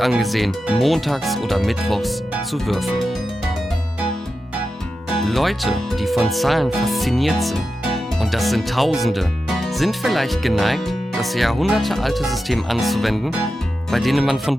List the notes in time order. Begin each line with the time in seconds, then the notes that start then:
Already playing: B1 B2 B4
0.11 E3 G#3 B3 E4 B4 G#5
0.39 E2
0.54 B4
0.67 E3 G#3 B3 E4 B4 G#5
0.81 F#5
0.94 B1 B2 E5
1.08 E5
1.21 E3 G#3 B3 E4 B4 C#5 G#5
1.36 B3 E4 B4
1.50 E2 E5
1.64 C#5
1.76 E3 G#3 B3 E4 B4 G#5
2.04 B1 G#2
2.32 A2 B3 E4 B4 G#5
2.60 B1 B2
2.73 B4
2.86 F#3 B3 D#4 F#4 D#5 B5
3.01 F#5
3.15 C#2 G#2 D#5
3.29 D#5
3.42 D#2 F#2 B3 F#4 D#5 F#5 B5
3.56 D#5
3.70 E2 E5
3.97 E3 G#3 B3 E4 B4 G#5
4.25 B1 B2
4.53 E3 G#3 B3 E4 B4 G#5
4.80 E2
5.07 E3 G#3 B3 E4 B4 F#5 G#5
5.23 E5
5.35 B1 B2 C#5
5.63 E3 G#3 B3 E4 B4 G#5
5.90 E2 B4
6.18 E3 G#3 B3 E4 B4 G#5
6.46 B1 B2
6.73 E3 G#3 B3 E4 B4 G#5
6.87 G#5
7.00 E2 F#5
7.28 E3 G#3 B3 E4 B4 G#5
7.42 E5
7.56 B1 B2 G#5
7.83 E3 G#3 B3 E4 B4 F#5 G#5
7.97 B3 E4
8.11 E2 E5
8.25 F#5
8.38 E3 G#3 B3 E4 B4 E5 G#5
8.52 B3 E4
8.65 B1 B2 B4
8.93 C#3 B3 E4 B4 G#5
9.21 D#2 D#3
9.48 F#3 B3 D#4 F#4 B4 D#5 F#5 B5
9.62 D#5
9.76 B2 F#3 C#5
10.03 F#3 B3 D#4 F#4 B4 D#5 B5
10.31 D#2 D#3 B4
10.58 F#3 B3 D#4 F#4 B4 D#5 B5
10.86 B2 F#3
11.13 F#3 B3 D#4 F#4 B4 D#5 B5
11.41 C#2 C#3
11.68 E3 G#3 C#4 E4 G#4 E5 F#5 G#5
11.83 E5
11.96 G#1 G#2 B4
12.09 C#5
12.23 F#2 C#4 G#4 E5 G#5
12.37 F#5
12.50 E2 E5
12.78 E3 G#3 B3 E4 B4 G#5
13.06 B1 B2
13.32 E3 G#3 B3 E4 B4 G#5
13.47 B3 E4
13.61 E2
13.87 E3 G#3 B3 E4
14.02 C#5
14.15 B1 G#2 B4
14.30 D#5
14.43 A2 E5